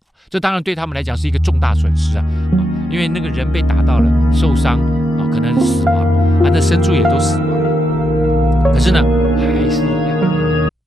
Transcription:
0.47 2.81 D#2 medium
0.47 10.69 D#3 medium
0.47 2.85 D#3 medium
0.47 10.69 A#3 medium
1.07 5.22 C#4 medium
1.50 6.16 F4 medium
1.54 2.85 F#4 medium
1.54 5.22 D#5 medium
2.53 3.01 F#3 medium
2.85 5.18 C#2 medium
2.85 5.22 C#3 medium
3.32 6.17 B5 medium
3.99 5.38 A#3 soft
5.22 7.55 F2 medium
5.22 7.59 F3 medium
5.46 7.60 C4 medium
5.51 7.60 G4 medium
5.57 8.17 C4 soft
5.61 6.39 F4 soft
5.87 7.04 F5 medium
5.91 7.59 E6 medium
6.29 7.59 A4 medium
6.41 9.01 F4 soft
7.05 9.65 F5 medium
7.58 9.91 B1 medium
7.58 9.96 B2 medium
7.94 10.69 G#4 medium
8.14 9.95 D4 medium
8.65 10.69 C#5 medium
8.65 10.39 C#5 medium
9.96 10.69 D#2 medium
9.96 10.69 D#3 medium
9.96 10.69 D#6 medium
10.08 10.69 A#3 medium
10.22 10.69 F#3 medium
10.22 10.69 F4 medium
10.22 10.69 A#4 medium

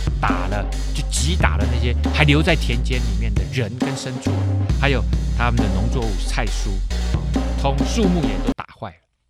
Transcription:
0.00 1.18 G1 medium
0.07 kick medium
0.28 snare loud
0.28 open hi-hat medium
0.52 closed hi-hat soft
0.72 open hi-hat medium
1.16 2.45 D2 medium
1.16 open hi-hat medium
1.40 kick loud
1.61 snare soft
1.61 open hi-hat medium
2.04 snare loud
2.04 open hi-hat medium
2.48 3.33 A1 medium
2.48 open hi-hat medium
2.72 closed hi-hat soft
2.92 open hi-hat medium
3.36 kick medium
3.36 open hi-hat medium
3.80 snare loud
3.80 open hi-hat medium
4.25 4.64 G2 medium
4.25 snare loud
4.25 open hi-hat medium
4.69 5.98 A#1 medium
4.69 kick medium
4.69 open hi-hat medium
5.13 kick medium
5.13 open hi-hat medium
5.57 snare loud
5.57 open hi-hat medium
6.02 6.86 F1 loud
6.02 open hi-hat medium
6.47 open hi-hat medium
6.90 8.18 A#1 medium
6.90 open hi-hat medium
7.14 kick medium
7.34 snare loud
7.34 open hi-hat medium
7.59 closed hi-hat soft
7.78 snare loud
7.78 open hi-hat medium
8.03 snare loud
8.03 open hi-hat medium
8.23 8.52 D#1 medium
8.23 snare loud
8.23 open hi-hat medium
8.47 snare loud
8.47 open hi-hat medium

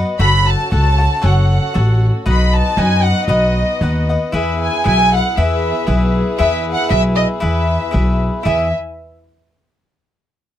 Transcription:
0.00 0.16 B3 medium
0.00 4.29 F#4 medium
0.00 0.19 B4 soft
0.00 0.19 D#5 soft
0.00 0.20 D#5 medium
0.00 0.19 F#5 medium
0.19 0.54 F#1 medium
0.19 2.26 C#4 medium
0.19 0.71 F#4 medium
0.19 0.71 A4 medium
0.19 2.26 A4 medium
0.19 0.71 C#5 medium
0.19 0.72 F#5 medium
0.19 0.46 B5 medium
0.48 0.72 A5 medium
0.71 1.06 C#2 loud
0.71 0.99 F#4 medium
0.71 0.98 A4 soft
0.71 0.97 C#5 medium
0.71 0.97 F#5 medium
0.71 1.21 A5 medium
0.98 1.21 A4 soft
0.98 1.21 C#5 soft
0.98 1.22 F#5 soft
1.22 1.57 F#1 loud
1.22 1.74 F#4 medium
1.22 1.73 A4 medium
1.22 1.74 C#5 medium
1.22 1.74 F#5 medium
1.22 2.02 F#5 medium
1.74 2.09 A1 loud
1.74 2.25 F#4 medium
1.74 2.25 A4 medium
1.74 2.26 C#5 medium
1.74 2.26 F#5 soft
2.25 2.60 B1 medium
2.25 8.41 B3 medium
2.25 2.76 D#4 medium
2.25 2.78 B4 medium
2.25 4.30 D#5 medium
2.25 2.77 D#5 medium
2.25 2.78 F#5 medium
2.31 2.54 B5 medium
2.56 2.79 A5 medium
2.77 3.11 F#2 loud
2.77 3.27 D#4 medium
2.77 3.29 B4 medium
2.77 3.28 D#5 medium
2.77 3.28 F#5 medium
2.77 3.06 G#5 loud
3.05 3.30 F#5 medium
3.28 3.62 B1 medium
3.28 3.80 D#4 medium
3.28 3.82 B4 medium
3.28 4.04 D#5 medium
3.28 3.81 D#5 medium
3.28 3.81 F#5 medium
3.81 4.15 D#2 loud
3.81 4.08 D#4 soft
3.81 4.09 B4 soft
3.81 4.09 D#5 medium
3.81 4.08 F#5 medium
4.09 4.32 B4 soft
4.09 4.33 D#5 soft
4.09 4.34 F#5 soft
4.32 4.67 E2 medium
4.32 4.84 E4 medium
4.32 8.42 E4 medium
4.32 4.84 G#4 medium
4.32 8.42 G#4 medium
4.32 4.85 B4 medium
4.32 4.59 E5 medium
4.32 4.86 E5 medium
4.63 4.86 G#5 medium
4.84 5.19 B1 loud
4.84 5.11 E4 soft
4.84 5.11 G#4 soft
4.84 5.11 B4 medium
4.84 5.10 E5 medium
4.84 5.11 G#5 loud
5.11 5.36 G#4 soft
5.11 5.36 B4 soft
5.11 5.36 E5 soft
5.15 5.37 F#5 medium
5.37 5.70 E2 medium
5.37 5.86 E4 medium
5.37 5.86 G#4 medium
5.37 5.87 B4 medium
5.37 5.88 E5 medium
5.37 6.15 E5 medium
5.87 6.21 B1 loud
5.87 6.38 E4 soft
5.87 6.38 G#4 medium
5.87 6.39 B4 medium
5.87 6.39 E5 medium
6.38 6.73 E2 medium
6.38 6.89 E4 medium
6.38 6.89 G#4 medium
6.38 6.89 B4 medium
6.38 6.63 E5 loud
6.38 6.90 E5 medium
6.74 6.89 F#5 medium
6.89 7.24 B1 loud
6.89 7.40 E4 medium
6.89 7.40 G#4 medium
6.89 7.41 B4 medium
6.89 7.02 E5 loud
6.89 7.41 E5 medium
7.16 7.28 D#5 medium
7.40 7.76 E2 medium
7.40 7.91 E4 medium
7.40 7.91 G#4 medium
7.40 7.92 B4 medium
7.40 7.92 E5 medium
7.40 8.17 E5 medium
7.91 8.28 B1 loud
7.91 8.43 E4 medium
7.91 8.45 G#4 soft
7.91 8.46 B4 medium
7.91 8.46 E5 medium
8.43 8.71 E2 loud
8.43 8.66 E4 medium
8.43 8.71 E4 soft
8.43 8.67 G#4 medium
8.43 8.71 B4 medium
8.43 8.70 E5 medium
8.43 8.67 E5 medium
8.43 8.71 G#5 medium

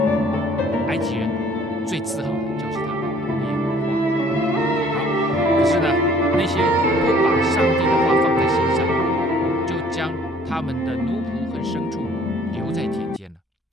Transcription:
0.06 0.57 F2 medium
0.06 0.58 D4 medium
0.06 0.14 D5 medium
0.19 0.40 A3 soft
0.32 0.54 F4 soft
0.32 0.41 A4 medium
0.46 0.59 A4 soft
0.58 1.12 G2 medium
0.58 1.12 E4 medium
0.58 0.64 C5 medium
0.72 0.94 A#3 soft
0.72 0.81 A#4 medium
0.86 1.08 E4 soft
1.00 1.14 A#4 soft
1.00 1.06 A#4 medium
1.13 1.67 A2 soft
1.13 1.95 F4 medium
1.13 1.96 A4 medium
1.28 1.50 D4 soft
1.42 1.64 A4 soft
1.55 1.69 D5 soft
1.69 2.22 A2 soft
1.82 2.05 C#4 soft
1.96 2.18 A4 soft
2.10 2.23 C#5 soft
2.23 2.49 D2 medium
2.23 2.48 F4 medium
2.49 2.98 D4 soft
2.49 2.98 F4 soft
2.49 2.77 A4 medium
2.49 2.98 A4 soft
2.75 3.02 G4 medium
2.75 3.76 A4 medium
3.01 3.25 D4 soft
3.01 3.25 F4 soft
3.01 3.11 F4 medium
3.01 3.26 A4 soft
3.28 3.53 C#2 medium
3.28 3.34 E4 medium
3.42 3.67 D4 medium
3.53 4.00 E4 soft
3.53 4.01 G4 soft
3.53 4.01 A4 soft
3.69 3.73 E4 medium
3.80 4.21 E4 medium
3.80 5.29 E5 medium
4.05 4.28 E4 soft
4.05 4.28 G4 soft
4.05 4.28 A4 soft
4.19 4.31 C#4 medium
4.31 4.55 D2 medium
4.31 4.58 F4 medium
4.56 5.02 D4 soft
4.56 5.03 F4 soft
4.56 5.02 A4 medium
4.56 4.83 A#4 medium
4.82 5.08 A4 medium
5.06 5.29 D4 medium
5.06 5.29 F4 medium
5.06 5.32 G4 medium
5.06 5.29 A4 medium
5.32 5.56 F2 medium
5.32 5.47 F4 loud
5.32 5.81 D5 medium
5.45 5.72 E4 medium
5.57 6.03 D4 medium
5.57 6.03 F4 medium
5.57 6.04 A4 medium
5.71 5.82 F4 medium
5.82 6.19 F4 loud
5.82 6.81 A4 medium
6.07 6.30 D4 medium
6.07 6.30 F4 medium
6.07 6.30 A4 medium
6.22 6.26 D4 medium
6.33 6.57 F2 medium
6.33 6.41 F4 loud
6.58 6.81 C4 medium
6.58 6.81 F4 medium
6.58 6.81 A4 medium
6.58 6.85 A#4 loud
6.83 7.07 E2 medium
6.83 7.09 A4 loud
6.83 7.32 C5 medium
7.07 7.31 C4 medium
7.07 7.33 G4 loud
7.07 7.31 A#4 medium
7.07 7.32 C5 medium
7.32 7.59 F2 medium
7.32 7.61 A4 loud
7.32 7.87 A4 medium
7.59 7.83 C4 medium
7.59 7.83 A4 medium
7.59 7.83 C5 loud
7.59 7.83 C5 medium
7.84 8.09 E2 medium
7.84 8.37 G4 medium
7.84 8.09 A#4 loud
8.09 8.33 C4 medium
8.09 8.17 G4 medium
8.09 8.33 G4 medium
8.09 8.33 C5 medium
8.36 8.61 F2 medium
8.36 8.50 A4 loud
8.36 8.87 C5 medium
8.49 8.78 A#4 loud
8.62 8.86 C4 medium
8.62 8.86 F4 medium
8.62 8.86 C5 medium
8.76 8.90 A4 medium
8.87 9.14 C2 medium
8.87 9.02 G4 medium
8.87 9.40 A#4 medium
9.01 9.30 F4 medium
9.13 9.38 D4 soft
9.13 9.38 E4 soft
9.13 9.39 A#4 medium
9.29 9.39 E4 medium
9.40 9.67 F2 medium
9.40 10.20 F4 medium
9.40 10.21 A4 medium
9.69 10.18 C4 soft
9.69 10.19 F4 soft
9.69 10.19 A4 soft
10.23 10.46 C4 soft
10.23 10.46 F4 soft
10.23 10.47 A4 soft
10.47 11.49 F2 soft
10.47 10.56 A3 medium
10.47 11.49 C4 soft
10.47 11.50 F4 soft
10.47 11.02 A4 soft
10.47 11.50 C5 soft
10.74 11.01 C4 medium
11.00 11.26 A#3 medium
11.00 11.51 F4 soft
11.27 11.35 A3 medium
11.52 12.03 E2 soft
11.52 11.65 G3 medium
11.52 12.03 A#3 soft
11.52 12.03 G4 soft
11.52 12.06 A#4 soft
11.52 12.03 C5 soft
11.66 11.74 F3 medium
11.92 12.03 G3 medium
12.03 12.53 F2 soft
12.03 12.45 G3 medium
12.03 12.54 A3 soft
12.03 12.54 F4 soft
12.03 12.57 A4 soft
12.03 12.53 C5 soft
12.44 12.57 F3 medium
12.53 13.16 C2 soft
12.53 12.81 E3 medium
12.53 13.16 G3 soft
12.53 13.16 G4 soft
12.53 13.16 G4 medium
12.53 13.16 C5 soft
12.82 12.90 A3 medium
13.07 13.16 G3 medium

